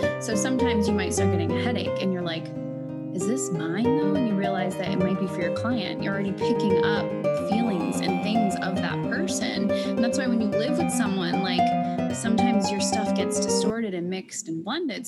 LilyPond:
\new Staff \with { instrumentName = "Nylon-string guitar" } { \clef bass \time 3/4 \key c \minor \tempo 4 = 108 << { d''8 c''8 bes'8 aes'8 g'8 b'8 | c''2 g'8 aes'8 | bes'8 ees''8 f''8 ees''8 d''8. c''16~ | c''4. bes'8 bes'8 c''8 |
d''8 g''8 aes''8 g''8 f''8. ees''16~ | ees''4. d''8 c''8 r8 | d''8 g''8 a''8 g''8 f''8. e''16 | ees''8 g''8 aes''8 g''8 aes'8 bes'8 | } \\ { c8 <g ees'>8 f,8 <f c'>8 g,8 <f b>8 | c8 ees8 c'8 ees'8 c'8 ees8 | ees16 g16 ees16 <ees g>16 g16 <ees g>16 ees16 <ees g>16 g16 <ees g>16 ees16 <ees g>16 | aes,16 <ees aes>16 ees16 <ees aes>16 aes16 <ees aes>16 ees16 <ees aes>16 aes16 <ees aes>16 ees16 <ees aes>16 |
d16 <f c'>16 f16 <f c'>16 c'16 <f c'>16 f16 <f c'>16 c'16 <f c'>16 f16 <f c'>16 | ees16 <g c'>16 g16 <g c'>16 c'16 <g c'>16 g16 <g c'>16 c'16 <g c'>16 g16 <g c'>16 | d16 <f b>16 f16 <f b>16 b16 <f b>16 f16 <f b>16 b16 <f b>16 f16 <f b>16 | c16 <g c'>16 g16 <g c'>16 c'16 <g c'>16 g16 <g c'>16 c'16 <g c'>16 g16 <g c'>16 | } >> }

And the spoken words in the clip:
So sometimes you might start getting a headache and you're like, is this mine though? And you realize that it might be for your client. You're already picking up feelings and things of that person. And that's why when you live with someone, like sometimes your stuff gets distorted and mixed and blended.